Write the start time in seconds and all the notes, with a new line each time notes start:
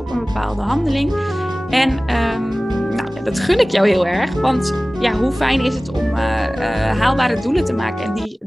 Already playing: C#3 F4 G#4 A4 B4
0.06 G#1 B3 F4 B5, kick, snare
0.27 G#1 G#2 A5, kick, cross-stick, snare
0.48 G#5, snare
0.67 G#1 A3 B3 F4 F5, snare
0.88 C#5, kick, cross-stick, snare
1.05 F#2 E3 A3 C#4 E4 G#4 A4, kick, snare
1.10 G#4 C#5
1.27 E3 A3 C#4 F#4, snare
1.31 F#4
1.49 cross-stick, snare
1.68 C#2 E3 A3 C#4 E4, kick, snare
1.72 E4
1.89 C#2 C#3, kick, snare
2.10 G#4, cross-stick, snare
2.29 B1 E3 A3 C#4 F#4, snare
2.33 F#4
2.50 G4, kick, snare
2.66 A1 A2 G3 B3 E4 G4, kick, cross-stick, snare
2.71 C#4 B4 C#5
2.90 snare
3.10 snare
3.31 E2 G3 B3 C#4 E5, kick, snare
3.41 F#5
3.51 E2 E3 G5, kick, cross-stick, snare
3.71 G3 B3 C#4 B5, snare
3.92 E2 C#6, snare
4.12 F#3 A3 C#4 A5, kick, cross-stick, snare
4.30 D2 D3 A3 E4 F#4, kick, snare
4.34 A4 C#5
4.53 F#3 A3 C#4 G#4, snare
4.73 cross-stick, snare
4.93 A1 F#3 A3 C#4 F#4, kick, snare
5.13 A1 A2, kick, snare
5.33 G#4, cross-stick, snare
5.53 D2 F#3 A3 C#4 A4, snare
5.57 A4
5.74 kick, snare
5.90 F4 G#4
5.95 C#2 C#3 F3 B3 D4 B4 D5, kick, cross-stick, snare
6.15 C#5, snare
6.36 snare
6.55 G#1 F3 B3 D4 B4, kick, snare
6.75 G#1 G#2, kick, cross-stick, snare
6.95 F3 B3 D4 C#5, snare
7.15 F2 D5, snare
7.36 A3 E4 G#4, kick, cross-stick, snare
7.52 F#3 E4 G#4, kick
7.57 F#2 A4 C#5, snare
7.77 A3 E4 F#4 G#4, snare
7.97 cross-stick, snare
8.17 C#2 A3 E4 G#4, kick, snare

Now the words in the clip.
op een bepaalde handeling. En um, nou, dat gun ik jou heel erg, want ja, hoe fijn is het om uh, uh, haalbare doelen te maken en die